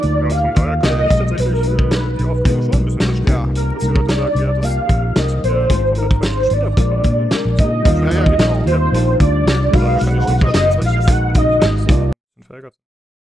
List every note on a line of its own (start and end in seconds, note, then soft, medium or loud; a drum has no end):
0.00 0.47 D2 medium
0.00 0.35 D#3 medium
0.00 0.30 F3 medium
0.00 0.28 A#3 medium
0.00 0.30 D#4 medium
0.00 0.30 G4 medium
0.00 0.31 D5 medium
0.00 0.33 D5 loud
0.00 closed hi-hat medium
0.29 0.82 A#3 soft
0.29 0.84 D#4 medium
0.29 0.84 G4 medium
0.29 0.85 D5 medium
0.29 0.85 F5 loud
0.29 closed hi-hat medium
0.56 0.78 D#2 medium
0.56 kick medium
0.56 closed hi-hat medium
0.83 1.05 C2 medium
0.83 1.10 A#3 medium
0.83 1.11 D#4 medium
0.83 1.11 G4 medium
0.83 1.12 D5 medium
0.83 0.97 D#5 medium
0.83 snare loud
0.83 closed hi-hat medium
0.98 1.41 D#5 loud
1.10 1.33 B1 medium
1.10 1.66 B2 soft
1.10 2.47 D#3 medium
1.10 1.66 G#3 medium
1.10 1.67 D#4 medium
1.10 1.64 F#4 medium
1.10 kick medium
1.10 closed hi-hat medium
1.37 2.15 B1 medium
1.37 1.52 B4 medium
1.37 closed hi-hat medium
1.53 1.68 A#4 medium
1.63 2.46 F#4 soft
1.63 2.74 B4 medium
1.63 closed hi-hat medium
1.67 2.47 G#3 soft
1.67 2.49 D#4 soft
1.79 kick medium
1.91 snare loud
1.91 closed hi-hat medium
2.19 2.41 B1 medium
2.19 closed hi-hat medium
2.45 2.67 B2 medium
2.45 3.00 D#3 medium
2.45 3.01 G#3 medium
2.45 kick medium
2.45 closed hi-hat medium
2.50 3.02 D#4 medium
2.50 3.02 F#4 medium
2.72 2.95 B1 medium
2.72 kick medium
2.72 closed hi-hat medium
3.00 3.22 B1 medium
3.00 3.27 D#3 medium
3.00 3.28 G#3 medium
3.00 3.28 D#4 medium
3.00 3.28 F#4 medium
3.00 snare medium
3.00 closed hi-hat medium
3.27 3.70 C2 medium
3.27 3.83 C3 medium
3.27 3.85 F3 medium
3.27 3.82 A#3 medium
3.27 3.83 D#4 medium
3.27 3.80 G4 medium
3.27 kick medium
3.27 closed hi-hat medium
3.55 4.12 A#4 medium
3.55 closed hi-hat medium
3.81 4.25 C2 medium
3.81 4.60 A#3 soft
3.81 4.63 D#4 soft
3.81 4.62 G4 soft
3.81 closed hi-hat medium
3.96 kick medium
4.08 4.65 D5 loud
4.08 snare loud
4.08 closed hi-hat medium
4.35 4.78 C2 medium
4.35 closed hi-hat medium
4.61 5.15 F3 medium
4.61 5.15 A#3 medium
4.61 5.15 D#4 medium
4.61 5.16 G4 medium
4.61 5.19 F5 loud
4.61 closed hi-hat medium
4.89 5.11 A#1 medium
4.89 kick medium
4.89 closed hi-hat medium
5.15 5.38 C2 medium
5.15 5.68 F3 medium
5.15 5.70 A#3 medium
5.15 5.69 D#4 medium
5.15 5.71 G4 medium
5.15 5.44 D#5 loud
5.15 snare loud
5.15 closed hi-hat medium
5.44 5.65 A#1 medium
5.44 5.99 C5 medium
5.44 closed hi-hat medium
5.69 6.47 G#1 loud
5.69 5.96 G#3 medium
5.69 5.97 D#4 medium
5.69 5.97 F4 medium
5.69 5.96 C5 medium
5.69 kick medium
5.69 closed hi-hat medium
5.95 6.78 F4 soft
5.95 6.27 A#4 medium
5.95 6.78 C5 soft
5.95 closed hi-hat medium
6.00 6.77 D#4 soft
6.11 kick medium
6.22 6.54 C5 medium
6.22 snare loud
6.22 closed hi-hat medium
6.50 6.72 G#1 medium
6.50 7.59 D5 medium
6.50 closed hi-hat medium
6.77 6.99 A#1 loud
6.77 7.30 G#3 medium
6.77 7.32 D4 medium
6.77 7.33 F4 soft
6.77 7.34 A#4 medium
6.77 kick medium
6.77 closed hi-hat medium
7.03 7.26 A#2 medium
7.03 kick medium
7.03 closed hi-hat medium
7.31 7.86 G#3 medium
7.31 7.86 D4 medium
7.31 7.87 F4 medium
7.31 7.87 A#4 medium
7.31 muted fingered electric bass stroke soft
7.31 snare loud
7.31 closed hi-hat medium
7.45 7.60 A#1 medium
7.59 7.80 A#2 medium
7.59 8.09 D#5 medium
7.59 kick loud
7.59 closed hi-hat medium
7.82 8.07 D#2 loud
7.82 8.92 D#3 medium
7.82 9.69 G3 medium
7.82 9.70 D#4 medium
7.82 9.71 F4 medium
7.82 kick loud
7.82 closed hi-hat medium
7.87 8.93 G3 medium
7.87 8.94 F4 medium
7.87 9.71 F5 medium
8.11 8.33 D#2 medium
8.11 8.62 D#5 loud
8.11 closed hi-hat medium
8.26 kick medium
8.38 8.60 A#1 medium
8.38 snare loud
8.38 closed hi-hat medium
8.66 8.88 D#2 medium
8.66 9.17 C5 loud
8.66 closed hi-hat medium
8.92 9.14 A#1 loud
8.92 9.20 D#3 medium
8.92 9.21 G3 medium
8.92 9.20 D4 medium
8.92 9.19 F4 medium
8.92 closed hi-hat medium
9.20 9.42 D2 medium
9.20 9.75 G3 soft
9.20 9.75 D4 soft
9.20 9.73 F4 medium
9.20 9.76 D5 loud
9.20 kick medium
9.20 closed hi-hat medium
9.46 9.68 C2 medium
9.46 snare loud
9.46 closed hi-hat medium
9.70 9.96 B1 loud
9.70 11.84 G#3 medium
9.70 11.84 D#4 medium
9.70 11.08 F#4 medium
9.70 11.85 F#4 medium
9.70 kick loud
9.70 open hi-hat medium
9.75 11.11 B2 medium
9.75 11.07 D#3 medium
9.75 11.08 G#3 medium
9.75 11.09 D#4 medium
9.75 11.86 B4 medium
9.75 10.04 F5 loud
10.01 10.23 B1 loud
10.01 10.42 F#5 loud
10.01 closed hi-hat loud
10.27 10.50 B1 medium
10.27 closed hi-hat medium
10.41 10.80 D#5 loud
10.41 kick medium
10.54 10.77 F#1 medium
10.54 snare loud
10.54 closed hi-hat loud
10.81 11.59 A#1 medium
10.81 11.13 F5 loud
10.81 closed hi-hat medium
11.08 11.35 D#3 medium
11.08 11.35 G#3 medium
11.08 11.34 D#4 medium
11.08 11.33 F#4 medium
11.08 11.37 F#5 loud
11.08 kick loud
11.08 closed hi-hat medium
11.34 11.89 G#3 soft
11.34 11.88 D#4 medium
11.34 11.87 F#4 medium
11.34 11.87 D#5 medium
11.34 kick medium
11.34 closed hi-hat medium
11.61 11.85 G#1 medium
11.61 snare loud
11.61 closed hi-hat medium
11.87 12.13 C2 loud
11.87 12.13 C3 medium
11.87 12.13 F3 medium
11.87 12.13 A#3 medium
11.87 12.13 D#4 medium
11.87 12.13 F4 medium
11.87 12.13 G4 medium
11.87 kick loud
11.87 closed hi-hat medium
11.91 12.13 D5 medium